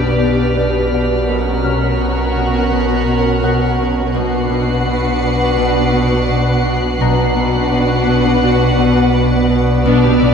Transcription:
Already playing: synth drone B1, harp B2, cello section B2, viola section D4 G4, ambient pad G4 B4 D5, violin section B4 D5 F6 B6, celesta F6
0.22 harp B2
0.58 harp B2
0.93 harp B2, celesta F#5
1.28 harp B2, viola section C#4 F#4, ambient pad A#4 C#5 F#5, violin section A#4 F#5
1.64 harp B2, celesta C#5 F6
2.01 harp B2
2.36 harp B2
2.71 harp B2
3.07 harp B2
3.42 harp B2, celesta F#5 F#6
3.79 harp B2
4.13 double bass section B1, synth drone B1, cello section B2, harp B2, viola section D4 F#4, violin section B4 F#5 F#6 C7, ambient pad B4 D5 F#5
4.49 harp B2
4.85 harp B2
5.22 harp B2
5.57 harp B2
5.94 harp B2
6.29 harp B2
6.65 harp B2
7.00 double bass section B1, synth drone B1, cello section B2, harp B2, viola section D4 F#4, violin section B4 F#5, ambient pad B4 D5 F#5, celesta A#5 A#6
7.36 harp B2
7.72 harp B2
8.07 harp B2
8.42 harp B2
8.78 harp B2
9.13 harp B2
9.49 harp B2
9.85 double bass section B1, cello section B2, harp B2, viola section B3 D4, violin section B4 D5 D6 E6 F6, ambient pad G5
10.04 cello section B2, viola section D4 G4
10.21 harp B2, cello section B2, viola section D4

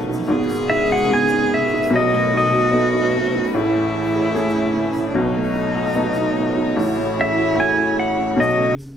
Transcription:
Already playing: upright piano B1 B2 A3 B3 D#4, string section B2 D#3 A3 C#4 B4, felt piano F#3 A3 F#4
0.09 felt piano D#4
0.28 upright piano G#1 G#2, string section G#2 G#3 F#4 B4, felt piano B3 F#4, cello G#4
0.50 felt piano B3
0.70 felt piano D#4, pedal steel guitar E5
0.91 felt piano F#4, pedal steel guitar F#5
1.09 upright piano G#3 B3 F#4, felt piano B3
1.13 pedal steel guitar G#5
1.33 felt piano D#4
1.54 felt piano B3, pedal steel guitar E5
1.73 felt piano D#4
1.90 upright piano B1 B2, string section B2 A3 C#4, felt piano F#3 F#4, cello F#4
1.96 pedal steel guitar D#5
2.13 felt piano A3
2.33 felt piano D#4
2.37 pedal steel guitar D#5
2.53 felt piano F#4
2.71 upright piano A3 B3 D#4, felt piano A3
2.94 felt piano D#4
3.15 felt piano A3
3.35 felt piano D#4
3.54 upright piano A1 A2, string section A2 G#4, felt piano E3 G#4, cello E4
3.74 felt piano A3
3.94 felt piano C#4
4.15 felt piano G#4
4.34 upright piano A3 C#4 G#4, felt piano A3
4.55 felt piano C#4
4.76 felt piano A3
4.94 felt piano C#4
5.08 cello D4
5.14 upright piano B1 B2, string section B2 F#3 D#4 A4 C#5, felt piano F#3 F#4, cello D#4
5.36 felt piano A3
5.55 felt piano D#4
5.76 felt piano F#4
5.95 felt piano A3, upright piano B3 D#4 A4
6.17 felt piano D#4
6.37 felt piano A3
6.57 felt piano D#4
6.76 upright piano A1 A2, string section A2 F#3 E4 G#4, felt piano E3 F#4, cello E4
6.98 felt piano A3
7.17 felt piano C#4, pedal steel guitar E5
7.37 felt piano F#4
7.55 upright piano A3 E4 F#4, felt piano A3
7.60 pedal steel guitar G#5
7.77 felt piano C#4
7.96 felt piano A3, pedal steel guitar F#5
8.17 felt piano C#4
8.36 upright piano B1 B2, string section B2 D#4 A4, felt piano F#3 F#4, cello F#4, pedal steel guitar D#5
8.57 felt piano A3

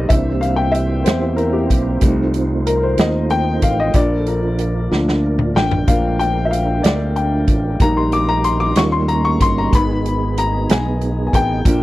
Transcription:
Already playing: upright piano G3 A#3 D#4 A#4 C5 D5 D#5, french horn section G3 A#3, tonewheel organ G4
0.08 fingered electric bass C2, upright piano E3 A#3 D4 E5, french horn section E3 C4, tonewheel organ A#3 C4 E4 C5, kick, closed hi-hat
0.41 upright piano F5, closed hi-hat
0.56 upright piano G5
0.72 upright piano E5, closed hi-hat
1.04 fingered electric bass E2, upright piano C5, snare, closed hi-hat
1.36 upright piano A#4, closed hi-hat
1.53 upright piano G4
1.70 fingered electric bass B1, kick, closed hi-hat
2.00 fingered electric bass C2, french horn section D#3 F3 A3, upright piano G3 A3 D#4, tonewheel organ A3 D#4 F4, kick, closed hi-hat
2.34 closed hi-hat
2.67 upright piano A#4, closed hi-hat
2.83 upright piano C5
2.98 fingered electric bass D#2, upright piano D#5, snare, closed hi-hat
3.30 upright piano G5, closed hi-hat
3.62 fingered electric bass A1, upright piano F5, kick, closed hi-hat
3.80 upright piano D#5
3.94 fingered electric bass A#1, french horn section D3 A#3 D4, upright piano F3 A#3 D4 D5, tonewheel organ D4 A#4, kick, closed hi-hat
4.20 upright piano A4
4.26 upright piano A#4, closed hi-hat
4.59 closed hi-hat
4.91 fingered electric bass D2, upright piano F3 A#3 D4, snare
5.08 snare
5.39 mid tom
5.55 fingered electric bass A1, upright piano G5, snare
5.71 floor tom
5.88 fingered electric bass A#1, upright piano F3 A#3 D4 F5, french horn section G#3, kick, closed hi-hat
6.19 upright piano G5, closed hi-hat
6.45 upright piano E5
6.51 upright piano F5, closed hi-hat
6.83 fingered electric bass D2, upright piano D5, snare, closed hi-hat
7.16 upright piano G5, closed hi-hat
7.48 fingered electric bass A1, kick, closed hi-hat
7.79 fingered electric bass A#1, french horn section D#3 G3 A#3 D#4, upright piano G3 A#3 D#4 A#5, tonewheel organ D#4 G4, kick, closed hi-hat
7.97 upright piano C6
8.12 upright piano D6, closed hi-hat
8.29 upright piano A#5
8.44 upright piano C6, closed hi-hat
8.60 upright piano D6
8.76 fingered electric bass D#2, upright piano G3 C#4 F4 C#6, tonewheel organ G3 A#3 C#4, french horn section C#4, snare, closed hi-hat
8.92 upright piano C6
9.08 upright piano A#5, closed hi-hat
9.25 upright piano C#6
9.40 fingered electric bass G1, upright piano C6, kick, closed hi-hat
9.58 upright piano A#5
9.72 fingered electric bass G#1, french horn section G#3 B3 D#4, upright piano G#3 B3 D#4 B5, tonewheel organ B3 G#4, kick, closed hi-hat
10.06 closed hi-hat
10.38 upright piano A#5, closed hi-hat
10.69 fingered electric bass B1, upright piano G#5, snare, closed hi-hat
11.01 closed hi-hat
11.27 upright piano G#5
11.33 fingered electric bass A1, upright piano G5, kick, closed hi-hat
11.65 fingered electric bass A#1, french horn section D3 F3 A#3 D4, upright piano F3 A#3 D4, tonewheel organ A#3 D4 F4, kick, closed hi-hat

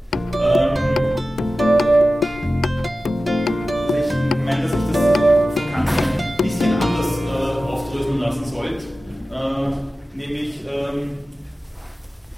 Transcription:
0.12 upright bass A#1, nylon-string guitar D3 A#3 D4 F4, high bongo
0.33 cuban tres D5, high bongo
0.55 high bongo
0.75 upright bass F1, cuban tres C5
0.96 muted nylon-string guitar stroke, high bongo
1.17 cuban tres A4, high bongo
1.38 upright bass A#1, nylon-string guitar D#3 A3 C4 F4, high bongo, low bongo
1.58 nylon-string guitar D#3 A3 C4 F4, cuban tres D4, high bongo
1.78 nylon-string guitar D3 A#3 D4 F4, cuban tres D4, high bongo
2.01 high bongo
2.22 cuban tres F4, high bongo
2.43 upright bass F1
2.63 cuban tres C5, muted nylon-string guitar stroke, high bongo
2.84 upright bass A1, cuban tres F5, high bongo
3.05 upright bass A#1, nylon-string guitar D#3 A3 C4 F4, high bongo, low bongo
3.26 nylon-string guitar D#3 A3 C4 F4, cuban tres F4, high bongo
3.47 nylon-string guitar D3 A#3 D4 F4, high bongo
3.68 cuban tres D5, high bongo
3.89 high bongo
4.10 upright bass F1, cuban tres C5
4.31 muted nylon-string guitar stroke, high bongo
4.52 cuban tres A4, high bongo
4.72 upright bass A#1, nylon-string guitar D#3 A3 C4 F4, high bongo, low bongo
4.94 nylon-string guitar D#3 A3 C4 F4, cuban tres D4, high bongo
5.15 nylon-string guitar D3 A#3 D4 F4, cuban tres D4, high bongo
5.36 high bongo
5.56 cuban tres F4, high bongo
5.77 upright bass F1
5.98 cuban tres C5, muted nylon-string guitar stroke, high bongo
6.19 upright bass A1, cuban tres F5, high bongo
6.39 upright bass A#1, nylon-string guitar D#3 A3 C4 F4, high bongo
6.60 nylon-string guitar D#3 A3 C4 F4, cuban tres F4, low bongo
6.81 upright bass A#1, nylon-string guitar A#2 D3 A#3 D4 F4, cuban tres A#3 F4 A#4, low bongo

